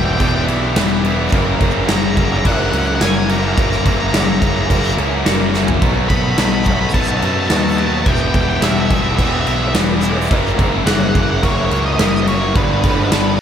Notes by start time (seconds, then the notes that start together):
Already playing: E1 E2 B2 E3 G3 B3 D4 E4 A4 D5 G5
0.05 G5
0.13 G5
0.19 E1 E2 B2 E3 G3 B3 D4 E4 B4 G5, kick, crash
0.28 G5
0.36 G5
0.47 B1 E2 B2 E3 G3 B3 E4, crash
0.75 E1 E2 B2 E3 G3 B3 E4 B4, snare, crash
1.03 E2 B2 E3 G3 B3 E4, crash
1.32 F#1 F#2 C#3 E3 F#3 A#3 E4 A#4 F#5, kick, crash
1.61 F#1 F#2 C#3 E3 F#3 A#3 E4, kick, crash
1.88 F#1 F#2 C#3 E3 F#3 A#3 C#4 E4 G#4 A#5, snare, crash
1.96 A#5
2.04 A#5
2.10 A#5
2.16 F#1 F#2 C#3 E3 F#3 A#3 E4 A#5, kick, crash
2.25 A#5
2.32 A#5
2.39 A#5
2.45 F#1 F#2 C#3 E3 F#3 A#3 E4 A#4 F#5, kick, crash
2.54 F#5
2.62 F#5
2.70 C#2 F#2 C#3 E3 F#3 A#3 C#4 E4 F#5, crash
2.78 F#5
2.86 F#5
2.95 F#5
3.00 F#1 F#2 C#3 E3 F#3 A#3 E4 F#4 A#4 G#5, snare, crash
3.28 F#2 C#3 E3 F#3 A#3 C#4 E4 A#5, crash
3.38 A#5
3.46 A#5
3.53 G#5 A#5
3.57 F#1 F#2 C#3 E3 F#3 A#3 E4 A#4, kick, crash
3.62 A#5
3.70 A#5, snare
3.77 A#5
3.85 F#1 F#2 C#3 E3 F#3 A#3 E4 A#5, kick, crash
3.94 A#5
4.00 A#5
4.08 A#5
4.13 F#1 F#2 C#3 E3 F#3 A#3 C#4 E4 G#4 A#5, snare, crash
4.24 A#5
4.32 A#5
4.40 F#1 F#2 C#3 E3 F#3 A#3 E4 A#5, kick, crash
4.46 A#5
4.56 A#5
4.62 A#5
4.69 F#1 F#2 C#3 E3 F#3 A#3 E4 A#4 A#5, kick, crash
4.79 A#5
4.86 A#5
4.97 C#2 F#2 C#3 E3 F#3 A#3 C#4 E4, crash
5.25 F#1 F#2 C#3 E3 F#3 A#3 E4 F#4 A#4, snare, crash
5.53 F#2 C#3 E3 F#3 A#3 C#4 E4, snare
5.68 floor tom
5.82 B1 B2 F#3 A3 B3 D#4 B4 A5, kick, crash
6.09 B1 B2 F#3 A3 B3 D#4 B5, kick, crash
6.16 B5
6.23 B5
6.31 B5
6.37 B1 B2 F#3 A3 B3 D#4 A4 B5, snare, crash
6.45 B5
6.53 B5
6.60 B5
6.66 B1 B2 F#3 A3 B3 D#4 B5, kick, crash
6.75 B5
6.81 B5
6.94 B1 B2 F#3 A3 B3 D#4 B4 A5, kick, crash
7.01 A5
7.08 A5
7.17 A5
7.22 F#2 B2 F#3 A3 B3 D#4 A5, crash
7.33 A5
7.40 A5
7.48 D#2 B2 F#3 A3 B3 D#4 F#4 B4 A5, snare, crash
7.55 A5
7.63 A5
7.71 A5
7.77 B2 F#3 A3 B3 D#4 E4 A5, crash
7.86 A5
7.94 A5
8.02 B4 D5 G5 A5, crash
8.06 E1 E2 B2 E3 G3 B3 E4, kick
8.13 G5
8.21 G5
8.28 G5
8.34 E1 E2 B2 E3 G3 B3 D4 E4 G5, kick, crash
8.41 G5
8.50 G5
8.56 G5
8.62 E1 E2 B2 E3 G3 B3 E4 A4 E5, snare, crash
8.70 E5
8.80 E5
8.85 E5
8.90 E1 E2 B2 E3 G3 B3 E4, kick, crash
8.94 E5
9.02 E5
9.09 E5
9.16 E1 E2 B2 E3 G3 B3 D4 B4 E5, kick, crash
9.20 E4
9.25 E5
9.32 E5
9.40 E5
9.46 B1 E2 B2 E3 G3 B3 E4 E5, crash
9.55 E5
9.65 E5
9.74 E1 E2 B2 E3 G3 B3 E4 B4, snare, crash
10.03 E2 B2 E3 G3 B3 E4, crash
10.28 F#1 F#2 C#3 E3 F#3 A#3 E4 A#4 F#5, kick, crash
10.58 F#1 F#2 C#3 E3 F#3 A#3 E4, kick, crash
10.86 F#1 F#2 C#3 E3 F#3 A#3 E4 G#4 F#5, snare, crash
10.94 F#5
11.01 F#5
11.09 F#5
11.15 F#1 F#2 C#3 E3 F#3 A#3 E4 F#5, kick, crash
11.23 F#5
11.31 F#5
11.37 F#5
11.43 F#1 F#2 C#3 E3 F#3 A#3 E4 A#4 C#5, kick, crash
11.51 C#5
11.57 C#5
11.64 C#5
11.71 C#2 F#2 C#3 E3 F#3 A#3 E4 C#5, crash
11.80 C#5
11.86 D#5
11.92 D#5
11.99 F#1 F#2 C#3 E3 F#3 A#3 E4 A#4 D#5, snare, crash
12.07 D#5
12.15 D#5
12.22 D#5
12.27 F#2 C#3 E3 F#3 A#3 E4 C#5, crash
12.55 G1 G2 D3 F3 G3 B3 D4 F4 B4 G5, kick, crash
12.63 B4
12.72 B4
12.81 G1 G2 D3 F3 G3 B3 D4 B4, kick, crash
12.88 B4
12.96 B4
13.03 B4
13.11 G1 G2 D3 F3 G3 B3 D4 A4 B4, snare, crash
13.19 B4
13.28 B4
13.35 B4